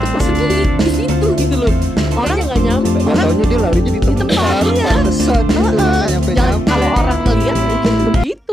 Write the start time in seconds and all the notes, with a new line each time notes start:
Already playing: A1 G3 A3 C4 E4 G4 C5
0.05 muted clean electric guitar stroke, closed hi-hat
0.19 D2 D3 A3 C4 D4 F4 A4 C5 E5, kick, closed hi-hat
0.35 closed hi-hat
0.49 D2 C4 F4 A4 C5, closed hi-hat
0.64 C4 F4 A4 C5, kick, closed hi-hat
0.79 D2 A3 D4 E4 C5, snare
0.86 F4
0.94 muted clean electric guitar stroke, closed hi-hat
1.08 D2 C4 F4 A4 C5, closed hi-hat
1.23 muted clean electric guitar stroke, closed hi-hat
1.38 D2, closed hi-hat
1.52 muted clean electric guitar stroke, closed hi-hat
1.67 E2 C4 F4 A4 C5, kick, closed hi-hat
1.82 muted clean electric guitar stroke, closed hi-hat
1.97 D2, muted clean electric guitar stroke, snare
2.11 C4 F4 A4 C5, closed hi-hat
2.26 D2 C4 F4 A4 C5, closed hi-hat
2.41 muted clean electric guitar stroke, closed hi-hat
2.55 F2 F3 A3 C4 D4 F4 G4 A4 C5, kick, closed hi-hat
2.70 closed hi-hat
2.84 F2 A3 D4 F4 C5, closed hi-hat
2.99 A3 D4 F4 C5, closed hi-hat
3.14 F2 A3 D4 F4 C5, snare
3.29 muted clean electric guitar stroke, closed hi-hat
3.43 F2 A3 D4 F4 C5, kick, closed hi-hat
3.58 muted clean electric guitar stroke, closed hi-hat
3.73 F2, muted clean electric guitar stroke, kick, closed hi-hat
3.87 muted clean electric guitar stroke, closed hi-hat
4.02 G2, kick, closed hi-hat
4.17 muted clean electric guitar stroke, closed hi-hat
4.31 F2, muted clean electric guitar stroke, snare
4.46 A3 D4 F4 C5, closed hi-hat
4.60 F2 A3 D4 F4 C5, closed hi-hat
4.76 muted clean electric guitar stroke, closed hi-hat
4.90 D2 D3 A3 D4 F4 C5 E5, kick, closed hi-hat
5.05 closed hi-hat
5.19 D2 A3 D4 F4 C5, closed hi-hat
5.34 A3 D4 F4 C5, kick, closed hi-hat
5.48 D2 A3 D4 F4 C5, snare
5.63 muted clean electric guitar stroke, closed hi-hat
5.78 D2 A3 D4 F4 C5, closed hi-hat
5.92 muted clean electric guitar stroke, closed hi-hat
6.08 D2, closed hi-hat
6.22 muted clean electric guitar stroke, closed hi-hat
6.37 E2 A3 D4 F4 C5, kick, closed hi-hat
6.52 muted clean electric guitar stroke, closed hi-hat
6.67 D2 D4, muted clean electric guitar stroke, snare
6.81 A3 D4 F4 C5, closed hi-hat
6.96 D2 A3 D4 E4 F4 C5, kick, closed hi-hat
7.11 muted clean electric guitar stroke, closed hi-hat
7.25 A1 A2 A3 E4 G4 C5, kick, closed hi-hat
7.40 closed hi-hat
7.55 A1 A3 E4 G4 C5, closed hi-hat
7.70 A3 E4 G4 C5, closed hi-hat
7.85 A1 A3 E4 G4 C5, snare
7.99 muted clean electric guitar stroke, closed hi-hat
8.14 A1 A3 E4 F4 G4 C5, kick, closed hi-hat